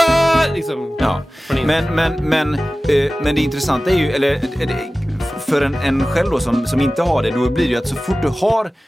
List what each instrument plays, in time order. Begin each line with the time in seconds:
Already playing: tonewheel organ G#4
0.07 slap bass F#1, clean electric guitar E4 A#4 D#5, kick, snare
0.33 slap bass F#1, clean electric guitar E4 A#4 D#5, kick, snare
0.99 slap bass F#1, clean electric guitar E4 A#4 D#5, kick, snare
1.51 slap bass F#1, clean electric guitar E4 A#4 D#5, kick, snare, crash
1.78 slap bass G#1, clean electric guitar F#4 B4 D#5, kick, closed hi-hat
1.93 snare
2.04 tonewheel organ F#4, kick, closed hi-hat
2.18 slap bass F#1, kick
2.31 muted slap bass stroke, snare, closed hi-hat
2.45 slap bass G#1
2.57 clean electric guitar F#4 B4 D#5, tonewheel organ G#4, closed hi-hat
2.72 snare
2.84 slap bass G#1, tonewheel organ B4, kick, closed hi-hat
2.98 snare
3.09 clean electric guitar F#4 B4 D#5, tonewheel organ G#4, closed hi-hat
3.24 kick
3.37 slap bass B1, snare, closed hi-hat
3.62 slap bass F#1, tonewheel organ F#4, open hi-hat
3.75 clean electric guitar F#4 B4 D#5
3.88 slap bass G#1, clean electric guitar F#4 B4 F5, kick, closed hi-hat
4.15 tonewheel organ G#4, closed hi-hat
4.29 slap bass F#1
4.42 tonewheel organ F#4, muted slap bass stroke, snare, closed hi-hat
4.55 slap bass B1
4.68 clean electric guitar F#4 B4 F5, closed hi-hat
4.82 snare
4.95 slap bass G#1, closed hi-hat
5.08 snare
5.20 clean electric guitar F#4 B4 D#5, kick, closed hi-hat
5.47 snare, closed hi-hat
5.60 slap bass G#1, kick, snare
5.72 slap bass F1, clean electric guitar F#4 B4 D#5, open hi-hat
5.87 slap bass F#1
5.99 slap bass G#1, clean electric guitar F#4 B4 D#5, tonewheel organ C#5, kick, closed hi-hat
6.14 snare
6.25 tonewheel organ B4, kick, closed hi-hat
6.39 slap bass F#1, kick
6.52 tonewheel organ D#5, muted slap bass stroke, snare, closed hi-hat
6.66 slap bass G#1
6.78 clean electric guitar F#4 B4 D#5, tonewheel organ C#5, closed hi-hat
6.93 snare
7.05 slap bass G#1, tonewheel organ B4, kick, closed hi-hat
7.19 snare
7.30 clean electric guitar F#4 B4 D#5, tonewheel organ B4, closed hi-hat
7.45 kick
7.57 slap bass B1, snare, closed hi-hat
7.83 slap bass F#1, tonewheel organ G#4, open hi-hat
7.96 clean electric guitar F#4 B4 D#5
8.09 slap bass G#1, clean electric guitar F#4 B4 F5, tonewheel organ F#4, kick, closed hi-hat
8.24 snare
8.36 closed hi-hat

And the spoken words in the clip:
"Bah!" liksom. Ja. Men, men, men Men det intressanta är ju, eller eh, det- för en, en själv då som, som inte har det, då blir det ju att så fort du har,